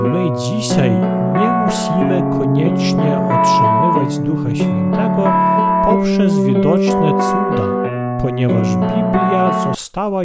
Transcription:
\new Staff \with { instrumentName = "Clean electric guitar" } { \time 6/8 \key b \minor \tempo 4. = 62 b,4 fis8 a8 fis'8 a8 | cis4 fis8 a8 e'8 a8 | d4 fis8 a8 e'8 a8 | g4 g8 b8 fis'8 b8 |
b,4 fis8 a8 fis'8 a8 | }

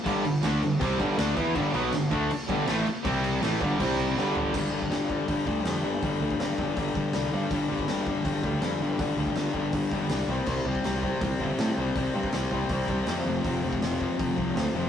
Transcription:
<<
  \new Staff \with { instrumentName = "Distorted electric guitar" } { \clef bass \time 4/4 \key g \mixolydian \tempo 4 = 161 <g, d g>8 <g, d>8 <d a d'>8 <g, d>8 <c g c'>8 <g, d g>8 <d a d'>8 <e b e'>8 | <g, d g>8 <b, fis b>8 <g, d>8 <d a d'>8 r8 <g, d g>8 <a, e a>8 r8 | <c g c'>4 <a, e a>8 <g, d g>8 <c g c'>4 <g, d g>4 | r1 |
r1 | r1 | r1 | r1 |
r1 | r1 | }
  \new Staff \with { instrumentName = "Distorted electric guitar" } { \clef bass \time 4/4 \key g \mixolydian <g, d g>8 <g, d>8 <d a d'>8 <g, d>8 <c g c'>8 <g, d g>8 <d a d'>8 <e b e'>8 | <g, d g>8 <b, fis b>8 <g, d>8 <d a d'>8 r8 <g, d g>8 <a, e a>8 r8 | <c g c'>4 <a, e a>8 <g, d g>8 <c g c'>4 <g, d g>4 | r1 |
r1 | r1 | r1 | r1 |
r1 | r1 | }
  \new Staff \with { instrumentName = "Overdriven electric guitar" } { \clef bass \time 4/4 \key g \mixolydian <g, d g>8 <g, d>8 <d a d'>8 <g, d>8 <c g c'>8 <g, d g>8 <d a d'>8 <e b e'>8 | <g, d g>8 <b, fis b>8 <g, d>8 <d a d'>8 r8 <g, d g>8 <a, e a>8 r8 | <c g c'>4 <a, e a>8 <g, d g>8 <c g c'>4 <g, d g>4 | <g, d g>8 <g, d g>8 <g, d g>8 <g, d g>8 <g, d g>8 <g, d g>8 <g, d g>8 <g, d g>8 |
<g, d g>8 <g, d g>8 <g, d g>8 <g, d g>8 <g, d g>8 <g, d g>8 <g, d g>8 <g, d g>8 | <g, d g>8 <g, d g>8 <g, d g>8 <g, d g>8 <g, d g>8 <g, d g>8 <g, d g>8 <g, d g>8 | <g, d g>8 <g, d g>8 <g, d g>8 <g, d g>8 <g, d g>8 <g, d g>8 <g, d g>8 <c g c'>8 | <c g c'>8 <c g c'>8 <c g c'>8 <c g c'>8 <c g c'>8 <c g c'>8 <c g c'>8 <c g c'>8 |
<c g c'>8 <c g c'>8 <c g c'>8 <c g c'>8 <c g c'>8 <c g c'>8 <c g c'>8 <f, c f>8 | <f, c f>8 <f, c f>8 <f, c f>8 <f, c f>8 <f, c f>8 <f, c f>8 <f, c f>8 <f, c f>8 | }
  \new Staff \with { instrumentName = "Picked electric bass" } { \clef bass \time 4/4 \key g \mixolydian g,,8 g,,8 d,8 g,,8 c,8 g,,8 d,8 e,8 | g,,8 b,,8 g,,8 d,8 r8 g,,8 a,,8 r8 | c,4 a,,8 g,,8 c,4 g,,4 | g,,8 g,,8 g,,4 g,,8 d,8 f,8 g,,8 |
g,,8 d,8 g,,8 g,,8 g,,8 g,,8 c,8 g,8 | g,,8 g,,8 g,,4 g,,8 d,8 f,8 g,,8 | g,,8 d,8 g,,8 g,,8 g,,8 g,,8 c,8 c,8 | c,8 c,8 c,4 c,8 g,,8 a,8 c,8 |
c,8 g,8 c,8 c,8 c,8 c,8 f,8 f,,8 | f,,8 f,,8 f,,4 f,,8 c,8 d,8 f,,8 | }
  \new DrumStaff \with { instrumentName = "Drums" } \drummode { \time 4/4 <cymc bd>8 cymc8 <cymc sn>8 cymc8 <cymc bd>8 <cymc bd>8 <cymc sn>8 <cymc bd>8 | <cymc bd>8 cymc8 <cymc sn>8 <cymc bd>8 cymc8 <cymc bd>8 <cymc sn>8 cymc8 | <cymc bd>8 cymc8 <cymc sn>8 <cymc bd>8 <cymc bd>8 cymc8 sn8 tomfh8 | <cymc bd>8. bd16 <hho sn>8 bd8 <hho bd>8 bd8 <hho sn>4 |
<hho bd>8. bd16 <hho sn>8 bd8 <hho bd>8 bd8 <hho sn>4 | <hho bd>8. bd16 <hho sn>8 bd8 <hho bd>8 bd8 <hho sn>4 | <hho bd>8. bd16 <hho sn>8 bd8 <hho bd>8 bd8 <hho sn>4 | <cymc bd>8. bd16 <hho sn>8 bd8 <hho bd>8 bd8 <hho sn>4 |
<hho bd>8. bd16 <hho sn>8 bd8 <hho bd>8 bd8 <hho sn>4 | <hho bd>8. bd16 <hho sn>8 bd8 <hho bd>8 bd8 <hho sn>4 | }
>>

